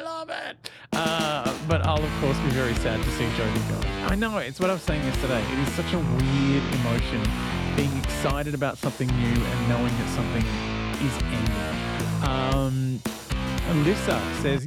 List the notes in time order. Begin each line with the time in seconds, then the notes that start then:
0.93 snare
1.05 snare
1.19 snare
1.45 snare
1.71 mid tom
1.84 mid tom
1.97 A1 A2 E3 A3, kick, open hi-hat
2.49 D2 D3 A3 D4, snare, open hi-hat
2.76 E2 E3 B3 E4, kick
3.02 D#2 D#3 A#3 D#4, kick, open hi-hat
3.29 A#1 A#2 F3 A#3
3.55 A1 A2 E3, snare, open hi-hat
3.82 G2 G3 D4 G4, kick
4.08 kick, open hi-hat
4.61 snare, open hi-hat
4.88 C2 C3 G3 C4, kick
5.01 snare
5.13 A#1 A#2 F3 A#3, kick, open hi-hat
5.40 C2 C3 G3 C4
5.67 E2 E3 B3 E4, snare, open hi-hat
5.93 A1 A2 E3
6.19 F1 F2 C3 F3, kick, crash
6.71 A1 A2 E3 A3, snare, open hi-hat
6.98 C2 C3 G3 C4, kick
7.25 B1 B2 F#3 B3, kick, open hi-hat
7.51 F1 F2 C3 F3
7.78 F1 F2 C3, snare, open hi-hat
8.04 D2 D3 A3 D4, kick
8.30 kick, open hi-hat
8.83 snare, open hi-hat
9.09 G1 G2 D3 G3, kick
9.24 snare
9.35 B1 B2 F#3 B3, kick, open hi-hat
9.87 F1 F2 C3 F3, snare, open hi-hat
10.40 A1 A2 E3 A3, kick, crash
10.94 D2 D3 A3 D4, snare, open hi-hat
11.19 E2 E3 B3 E4, kick
11.33 snare
11.46 D#2 D#3 A#3 D#4, kick, open hi-hat
11.72 A#1 A#2 F3 A#3
11.99 A1 A2 E3, snare, open hi-hat
12.25 G2 G3 D4 G4, kick
12.52 kick, open hi-hat
13.05 snare, open hi-hat
13.31 C2 C3 G3 C4, kick
13.46 snare
13.58 A#1 A#2 F3 A#3, kick, open hi-hat
13.84 C2 C3 G3 C4
14.10 E2 E3 B3 E4, snare, open hi-hat
14.37 A1 A2 E3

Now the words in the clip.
love it. Uh, but I'll of course be very sad to see Jodie go. I know it's what I was saying yesterday. It is such a weird emotion being excited about something new and knowing that something is ending. Um, Alyssa says,